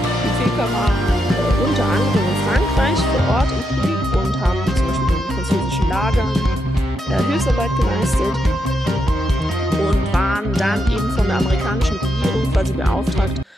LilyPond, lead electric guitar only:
\new Staff \with { instrumentName = "Lead electric guitar" } { \time 4/4 \key c \minor \tempo 4 = 143 d''8 d''4 f''8 g''8 f''8 d''8.~ d''32 c''32 | d''8 c''8 bes'2 ees''8 f''8 | ees''8 ees''4. ees''4 c''4 | c''8 bes'4. c''4. r8 |
r8 ees''16 ees''16~ \tuplet 3/2 { ees''8 bes'16 c''8.~ } c''8 bes'8 c''8. bes'16 | c''8 c''8 bes'8 c''4 ees''4 r8 | r4 f''4 ees''8 f''4 ees''8 | ees''8 c''4 r2 r8 | }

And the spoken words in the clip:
Die Quäker waren äh, unter anderem in Frankreich vor Ort im Krieg und haben zum Beispiel in den französischen Lagern äh, Hilfsarbeit geleistet Ah, okay. Und waren dann eben von der amerikanischen Regierung quasi beauftragt,